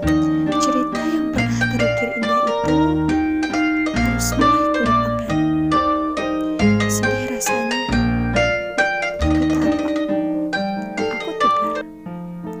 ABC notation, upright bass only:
X:1
M:3/4
L:1/8
Q:"Swing" 1/4=137
K:Eb
V:1 name="Upright bass" clef=bass
E,,4 z2 | B,,,4 z2 | E,,4 z2 | B,,,4 B,,,2 |
E,,4 z2 | A,,,4 z2 | B,,,4 z2 | E,,4 z2 |
[K:Gm] z6 |]